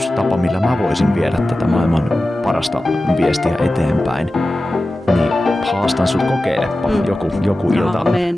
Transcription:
honky-tonk piano
Already playing: C3 E4 E5
0.23 A#3 C4 G4
0.47 E5
0.63 F2 F5
0.99 G1 G2
1.37 A#1 A#2
1.72 A1 A2
2.11 A#2 D4 D5
2.47 C3 D#4 F5
2.85 D#3 G4 G5
3.09 D#5
3.22 D3 F4 F5
3.46 D5
3.59 C2 C3 C5
3.96 A3 D#4 F4
4.34 F1 F2
4.72 A3 D#4 G4
5.08 A#1 A#2 D5
5.31 A5
5.46 A#3 D4 A#4 G5
5.68 F5
5.83 C2 C3 E5
6.05 E5
6.19 A#3 C4 G4 G5
6.44 E5
6.57 F1 F2 D5
6.94 A1 A2
7.33 G1 G2
7.69 A1 A2
8.06 A#1 A#2 D5

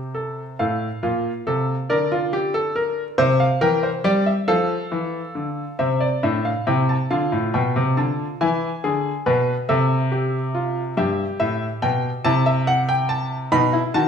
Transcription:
grand piano
Already playing: C3 C5
0.15 A4
0.59 A2 A4 F5
1.03 A#2 F4
1.47 C3 A4
1.90 D3 A#4 D5
2.12 F4
2.33 G4
2.54 A4
2.76 A#4
3.18 C3 C5 E5
3.40 F5
3.61 E3 A#4 G5
3.83 C5
4.04 G3 G4 D5
4.26 E5
4.48 F3 A4 F5
4.92 E3
5.35 D3
5.79 C3 C4 E5
6.00 D5
6.23 A2 D4 E5
6.45 F5
6.67 C3 E4 G5
6.89 A5
7.11 D3 F4 F5
7.32 A2
7.54 B2 G5
7.76 C3
7.97 D3 A5
8.41 E3 E4 G#5
8.84 D3 G#4
9.26 B2 B4
9.69 C3 A4 E5
10.12 G4
10.55 F4
10.97 G2 G4 E5
11.40 A2 E5
11.82 B2 G5
12.24 C3 E4 A5
12.46 E5
12.67 F#5
12.89 G5
13.09 A5
13.52 B2 D#4 B5
13.73 E4
13.94 D#3 F#4 A5

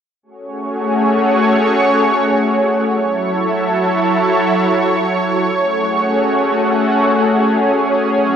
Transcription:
analog synth pad
0.23 A3 C#4 F#4 G#4 C#5
2.87 F#3 E4 A4 C#5
5.50 A3 C#4 F#4 G#4
8.14 F#3 F#4

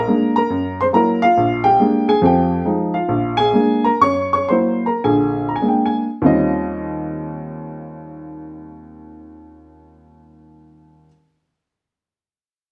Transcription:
upright piano
Already playing: A#4 A#5
0.07 G#3 A#3 D4
0.36 A#4 A#5
0.50 F#2
0.81 C5 C6
0.93 F#3 A#3 E4 A#4 A#5
1.22 F4 F5
1.37 A#1
1.64 G4 G5
1.80 G#3 A#3 D4
2.08 G#4 G#5
2.22 F2 F3 G4
2.26 G5
2.65 F3 G#3 D#4
2.94 F4 F5
3.09 A#1
3.37 G#4 G#5
3.53 G#3 A#3 D4
3.84 A#4 A#5
4.01 F#2 C#5 C#6
4.33 C#5 C#6
4.49 F#3 A#3 E4 C5 C6
4.86 A#4 A#5
5.04 A#1 D3 G#4 G#5
5.49 A#5
5.56 G#5
5.61 G#3 A#3 D4
5.68 G5
5.86 G#5
6.22 D#2 D#3 G3 C4 C#4 F4
6.26 D#5

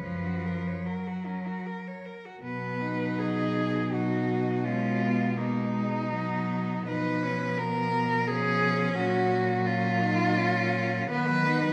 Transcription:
cello
Already playing: B4
0.03 F#2 F3 C#4
0.25 F#4
0.46 A#4
0.67 C#5
0.86 F#3 A#4
1.07 F#4
1.26 C#4
1.47 F#4
1.67 A#4
1.87 C#5
2.06 A#4
2.26 F#4
2.42 B2 F#3 B3 B4
2.80 D#4
3.18 G#4
3.91 F#3 D#4 F#4
4.64 G#3 C#4 F4
5.02 B3
5.36 G#3 A#3 D#4
5.73 G#3
6.08 F#3 B3
6.86 B2 F3 D#4 B4
7.23 C#4
7.58 B3 A#4
8.27 F3 C#4 G#4
8.97 A#2 F#3 F#4
9.66 C#4 F4
10.01 D#4
10.36 C#4
11.10 D#3 B3 B4
11.28 F#3
11.46 B3 D#4
11.63 F#3

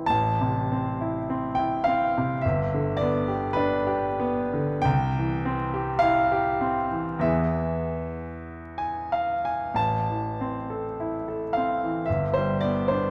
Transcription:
grand piano
Already playing: E3 C4 E4
0.06 A1 A5
0.41 C3
0.72 C4
1.01 E4
1.30 C4
1.55 E4 G5
1.84 C4 F5
2.17 C3
2.41 G1 E5
2.74 D3
2.97 D5
3.01 B3
3.28 G4
3.53 D4 B4
3.87 G4
4.20 B3
4.53 D3
4.82 C2 G5
5.17 E3
5.45 C4
5.74 G4
5.99 E4 F5
6.32 G4
6.61 C4
6.91 E3
7.19 E2 E3 B3 G#4 E5
8.78 G#5
9.12 F5
9.45 G#5
9.74 A1 A5
10.10 E3
10.41 C4
10.70 A4
11.00 E4
11.28 A4
11.53 C4 F5
11.84 E3
12.06 G1 E5
12.34 G3 C5
12.61 B3 D5
12.88 D4 C5

